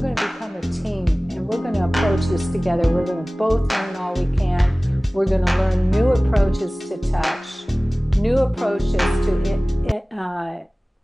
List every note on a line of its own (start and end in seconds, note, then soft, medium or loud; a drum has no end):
0.00 0.15 F1 medium
0.00 1.45 F3 medium
0.00 1.45 C4 medium
0.00 1.46 D#4 medium
0.00 1.46 G#4 medium
0.18 clap loud
0.18 closed hi-hat medium
0.42 closed hi-hat medium
0.63 1.31 F1 medium
0.63 closed hi-hat loud
0.86 closed hi-hat soft
1.07 kick loud
1.07 closed hi-hat medium
1.30 1.47 C2 medium
1.30 closed hi-hat medium
1.50 1.90 F3 medium
1.50 1.90 C4 medium
1.50 1.90 D#4 medium
1.50 1.90 G#4 medium
1.50 closed hi-hat medium
1.74 2.77 F1 loud
1.74 closed hi-hat soft
1.94 2.78 F3 medium
1.94 2.78 C4 medium
1.94 2.78 D#4 medium
1.94 2.78 G#4 loud
1.94 clap loud
1.94 closed hi-hat medium
2.18 closed hi-hat medium
2.40 closed hi-hat medium
2.63 closed hi-hat soft
2.81 3.02 F1 medium
2.81 5.86 F3 medium
2.81 5.86 C4 medium
2.81 5.87 D#4 medium
2.81 5.87 G#4 loud
2.81 kick loud
2.81 closed hi-hat medium
3.06 closed hi-hat medium
3.27 closed hi-hat medium
3.50 3.67 F1 medium
3.50 closed hi-hat medium
3.71 clap loud
3.71 closed hi-hat medium
3.95 closed hi-hat medium
4.15 4.84 F1 medium
4.15 closed hi-hat medium
4.38 kick loud
4.38 closed hi-hat soft
4.60 kick loud
4.60 clap soft
4.60 closed hi-hat medium
4.82 5.00 C2 medium
4.82 closed hi-hat soft
5.04 kick medium
5.04 closed hi-hat medium
5.27 5.94 F1 loud
5.27 closed hi-hat soft
5.48 clap loud
5.48 closed hi-hat medium
5.71 closed hi-hat medium
5.91 6.11 C2 medium
5.91 6.31 F3 medium
5.91 6.31 C4 medium
5.91 6.31 D#4 medium
5.91 6.31 G#4 loud
5.91 closed hi-hat loud
6.14 6.32 C2 loud
6.14 closed hi-hat medium
6.35 6.55 D#1 medium
6.35 8.51 F#3 medium
6.35 8.51 C#4 medium
6.35 8.52 F4 medium
6.35 8.52 G#4 medium
6.35 kick loud
6.35 closed hi-hat medium
6.59 closed hi-hat medium
6.81 closed hi-hat medium
7.03 7.20 D#1 medium
7.03 closed hi-hat medium
7.25 clap loud
7.25 closed hi-hat medium
7.48 closed hi-hat medium
7.68 8.37 D#1 medium
7.68 closed hi-hat medium
7.92 closed hi-hat medium
8.13 kick loud
8.13 closed hi-hat medium
8.35 8.53 A#1 medium
8.35 closed hi-hat soft
8.56 8.95 F#3 medium
8.56 8.96 C#4 medium
8.56 8.96 F4 medium
8.56 8.96 G#4 medium
8.56 closed hi-hat loud
8.79 9.83 D#1 loud
8.79 closed hi-hat medium
9.00 9.83 F#3 medium
9.00 9.84 C#4 medium
9.00 9.84 F4 medium
9.00 9.84 G#4 loud
9.00 clap loud
9.00 closed hi-hat medium
9.23 closed hi-hat medium
9.45 closed hi-hat loud
9.69 closed hi-hat medium
9.87 9.92 F#3 medium
9.87 9.92 C#4 medium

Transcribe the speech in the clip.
going to become a team and we're going to approach this together. We're going to both learn all we can. We're going to learn new approaches to touch new approaches to uh,